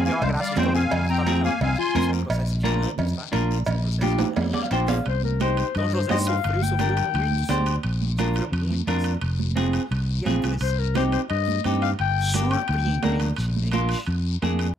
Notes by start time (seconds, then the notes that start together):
Already playing: C4 F4 G#4
0.05 A#3 F5 G#5, short guiro
0.21 C2 G#3 C5 F5, cowbell, high conga, low conga, long guiro
0.40 G3 D5 F5
0.56 F2 G#3 C4 F4 G#4 C5 G5, cowbell, high conga, low timbale, short guiro
0.74 C4 F5 G#5, short guiro
0.91 F2, cowbell, high conga, low conga, long guiro
1.09 C4 G5 A#5
1.26 C4 F4 G#4, cowbell, high conga, short guiro
1.44 A#3 F5 G#5, short guiro
1.61 C2 C4 F5 G#5, cowbell, high conga, low conga, long guiro
1.78 F4 G#5 C6
1.95 F2 C4 F4 A#4, cowbell, high conga, low conga, short guiro
2.13 short guiro
2.30 A#1, cowbell, high conga, long guiro
2.63 D4 F4 A#4, cowbell, high conga, short guiro
2.83 short guiro
2.98 F2, cowbell, high conga, low conga, long guiro
3.32 A#1 D4 F4 A#4, cowbell, high conga, short guiro
3.51 short guiro
3.66 A#1, cowbell, high conga, low conga, long guiro
4.01 D4 F4 G4, cowbell, high conga, short guiro
4.19 high conga, high timbale, short guiro
4.36 F2, cowbell, high conga, low timbale, long guiro
4.53 D5, low conga, low timbale
4.63 F5
4.71 A#1 D4 F4 C5 G5, cowbell, short guiro
4.88 F5, low conga, low timbale, short guiro
5.05 C2 C5, high conga, high timbale, long guiro
5.23 A#4, high conga
5.40 D#4 G4 C5, high conga, high timbale, short guiro
5.57 C5, high timbale, short guiro
5.75 G2 D#5, high conga, high timbale, long guiro
5.94 C5
6.09 G2 D#4 G4 C5 D#5, high conga, high timbale, low timbale, short guiro
6.27 F5, high timbale, short guiro
6.44 G1, high conga, high timbale, long guiro
6.62 G5, high conga
6.79 D4 G4 A#4, high conga, high timbale, short guiro
6.97 high timbale, short guiro
7.14 D2, high conga, high timbale, long guiro
7.32 high conga
7.49 D2 D4 G4 C5, high conga, high timbale, low timbale, short guiro
7.66 high timbale, short guiro
7.83 A#1, high conga, high timbale, long guiro
8.02 high conga
8.18 D4 F4 A#4, high conga, high timbale, short guiro
8.36 high timbale, short guiro
8.52 F2, high conga, high timbale, long guiro
8.71 high conga
8.87 F2 D4 F4 A#4, high conga, high timbale, short guiro
9.04 high timbale, short guiro
9.21 F1, high conga, high timbale, long guiro
9.39 high conga
9.56 C4 F4 G#4, high conga, high timbale, short guiro
9.73 high timbale, short guiro
9.91 C2, high conga, high timbale, long guiro
10.25 A#1 C4 F4 G#4, high conga, high timbale, short guiro
10.44 C2, high timbale, short guiro
10.61 C2 C5, high timbale, long guiro
10.79 A#4
10.95 C4 D#4 G4 C5, high conga, high timbale, short guiro
11.12 C5, high timbale, short guiro
11.30 G2 D#5, high conga, high timbale, long guiro
11.48 high conga
11.64 G2 C4 D#4 G4, high conga, high timbale, short guiro
11.82 F5, high timbale, short guiro
11.99 G1 G5, high conga, high timbale, long guiro
12.34 A#3 D4 G4, high conga, high timbale, short guiro
12.51 G5, high timbale, short guiro
12.68 D2, high conga, high timbale, long guiro
12.87 high conga
13.03 D2 A#3 D4 A#4, high conga, high timbale, low timbale, short guiro
13.20 high timbale, short guiro
13.36 A#1, high conga, high timbale, long guiro
13.56 high conga
13.72 A#3 D4 F4, high conga, high timbale, short guiro
13.89 high timbale, short guiro
14.07 F2, high conga, high timbale, long guiro
14.42 F2 A#3 D4 G#4, high conga, high timbale, short guiro
14.59 high timbale, short guiro